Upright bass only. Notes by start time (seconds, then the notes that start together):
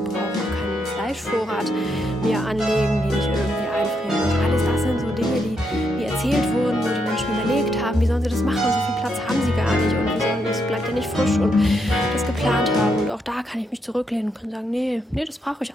Already playing: G#1
0.47 D#2
1.23 G#1
1.85 F#1
1.97 C2
2.72 C#2
3.46 G#1
4.21 F1
4.96 E1
5.57 muted upright bass stroke
5.70 D#2
6.07 C#2
6.44 A#1
7.18 A#1
7.80 muted upright bass stroke
7.93 D#2
8.55 A#1
8.67 G#1
9.17 A#1
9.30 F#1
9.42 F1
10.03 muted upright bass stroke
10.16 A#1
10.91 D#2
11.51 G1
11.64 G#1
12.01 D#2
12.38 C#2
12.75 B1
12.98 muted upright bass stroke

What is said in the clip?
Brauche auch keinen Fleischvorrat mir anlegen, den ich irgendwie einfrieren muss. Alles das sind so Dinge, die mir erzählt wurden, wo die Menschen überlegt haben, wie sollen sie das machen? So viel Platz haben sie gar nicht und wie sollen das bleibt ja nicht frisch und das geplant haben. Und auch da kann ich mich zurücklehnen und kann sagen, nee, nee, das brauche ich